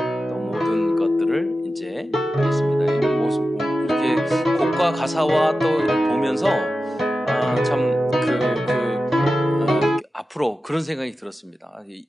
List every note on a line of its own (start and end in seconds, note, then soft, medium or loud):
0.00 0.53 B2 soft
0.00 0.54 F#3 soft
0.00 0.56 B3 soft
0.00 0.56 D#4 medium
0.53 2.33 E3 soft
0.53 2.36 G#3 soft
0.57 2.39 B3 soft
0.57 1.79 E4 medium
2.14 2.43 F#4 medium
2.14 2.42 A4 medium
2.34 4.08 C#3 soft
2.34 4.11 G#3 soft
2.40 2.87 C#4 soft
2.40 2.85 G#4 medium
2.45 2.85 E4 soft
2.88 3.02 C#4 medium
2.88 3.01 E4 medium
3.02 3.57 D#4 medium
3.02 3.58 F#4 medium
3.60 3.87 C#4 medium
3.60 3.88 E4 medium
3.89 4.16 B3 medium
3.89 4.17 D#4 medium
4.08 4.62 E3 soft
4.17 4.31 G#3 medium
4.17 4.31 C#4 medium
4.31 4.45 B3 medium
4.31 4.45 D#4 medium
4.45 4.59 C#4 medium
4.45 4.58 E4 medium
4.59 4.73 D#4 medium
4.59 4.72 F#4 medium
4.63 5.78 E3 soft
4.63 5.30 G#3 soft
4.73 5.26 C#4 medium
4.73 5.28 E4 medium
5.29 5.57 G#3 medium
5.29 5.57 C#4 medium
5.60 5.86 C#4 medium
5.60 5.87 E4 medium
5.79 7.47 G#2 medium
5.79 6.47 G#3 soft
5.88 6.40 B3 medium
5.88 6.42 D#4 medium
6.45 6.98 A3 medium
6.45 6.98 C#4 medium
6.99 7.26 G#3 medium
6.99 7.27 B3 medium
7.28 7.40 A3 medium
7.28 7.41 C#4 medium
7.42 7.56 F#3 medium
7.42 7.56 A3 medium
7.47 9.17 B2 medium
7.47 9.18 D#3 soft
7.56 8.10 G#3 medium
7.56 8.11 B3 medium
8.13 8.27 B3 medium
8.13 8.27 D#4 medium
8.27 8.41 A3 medium
8.27 8.40 C#4 medium
8.41 8.55 G#3 medium
8.41 8.55 B3 medium
8.56 8.69 F#3 medium
8.56 8.67 A3 medium
8.68 9.08 G#3 medium
8.68 9.09 B3 medium
9.12 9.22 C#4 medium
9.12 9.26 E4 medium
9.17 10.01 C#3 medium
9.17 10.01 E3 soft
9.23 9.69 C#4 medium
9.23 9.66 A4 loud
9.28 9.65 E4 medium
9.68 9.81 D#4 medium
9.68 9.81 F#4 loud
9.81 10.01 E4 medium
9.81 10.01 G#4 loud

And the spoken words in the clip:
또 모든 것들을 이제 했습니다. 이런 모습, 이렇게 곡과 가사와 또 이렇게 보면서, 아, 참, 그, 그, 어, 앞으로 그런 생각이 들었습니다.